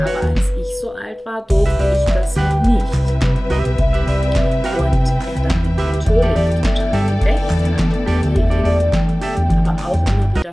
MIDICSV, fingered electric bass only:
0, 0, Header, 1, 2, 480
1, 0, Start_track
1, 0, Key_signature, 1, "minor"
1, 0, Tempo, 571429
1, 1259, Time_signature, 4, 2, 24, 8
1, 8754, End_track
2, 0, Start_track
2, 0, Title_t, "Fingered electric bass"
2, 0, Program_c, 0, 33
2, 187, Note_on_c, 0, 39, 99
2, 281, Note_off_c, 0, 39, 0
2, 1263, Note_on_c, 0, 36, 108
2, 1465, Note_off_c, 0, 36, 0
2, 1505, Note_on_c, 0, 36, 99
2, 1706, Note_off_c, 0, 36, 0
2, 1985, Note_on_c, 0, 38, 103
2, 2186, Note_off_c, 0, 38, 0
2, 2464, Note_on_c, 0, 36, 107
2, 2665, Note_off_c, 0, 36, 0
2, 2703, Note_on_c, 0, 48, 118
2, 2809, Note_off_c, 0, 48, 0
2, 2939, Note_on_c, 0, 36, 97
2, 3047, Note_off_c, 0, 36, 0
2, 3071, Note_on_c, 0, 35, 94
2, 3165, Note_off_c, 0, 35, 0
2, 3181, Note_on_c, 0, 36, 97
2, 3384, Note_off_c, 0, 36, 0
2, 3420, Note_on_c, 0, 36, 105
2, 3659, Note_on_c, 0, 48, 100
2, 3672, Note_off_c, 0, 36, 0
2, 3863, Note_off_c, 0, 48, 0
2, 4026, Note_on_c, 0, 36, 104
2, 4122, Note_off_c, 0, 36, 0
2, 4139, Note_on_c, 0, 48, 106
2, 4343, Note_off_c, 0, 48, 0
2, 4506, Note_on_c, 0, 36, 85
2, 4602, Note_off_c, 0, 36, 0
2, 4623, Note_on_c, 0, 40, 118
2, 4858, Note_off_c, 0, 40, 0
2, 4858, Note_on_c, 0, 38, 95
2, 5062, Note_off_c, 0, 38, 0
2, 5098, Note_on_c, 0, 40, 99
2, 5301, Note_off_c, 0, 40, 0
2, 5342, Note_on_c, 0, 40, 113
2, 5544, Note_off_c, 0, 40, 0
2, 5821, Note_on_c, 0, 43, 96
2, 6023, Note_off_c, 0, 43, 0
2, 6302, Note_on_c, 0, 40, 95
2, 6503, Note_off_c, 0, 40, 0
2, 6545, Note_on_c, 0, 52, 122
2, 6649, Note_off_c, 0, 52, 0
2, 6783, Note_on_c, 0, 40, 89
2, 6888, Note_off_c, 0, 40, 0
2, 6911, Note_on_c, 0, 38, 95
2, 7004, Note_off_c, 0, 38, 0
2, 7024, Note_on_c, 0, 40, 110
2, 7223, Note_off_c, 0, 40, 0
2, 7262, Note_on_c, 0, 40, 103
2, 7462, Note_off_c, 0, 40, 0
2, 7501, Note_on_c, 0, 52, 101
2, 7702, Note_off_c, 0, 52, 0
2, 7873, Note_on_c, 0, 40, 101
2, 7964, Note_off_c, 0, 40, 0
2, 7979, Note_on_c, 0, 52, 105
2, 8180, Note_off_c, 0, 52, 0
2, 8347, Note_on_c, 0, 40, 96
2, 8459, Note_off_c, 0, 40, 0
2, 8459, Note_on_c, 0, 43, 100
2, 8659, Note_off_c, 0, 43, 0
2, 8695, Note_on_c, 0, 36, 115
2, 8754, Note_off_c, 0, 36, 0
2, 8754, End_track
0, 0, End_of_file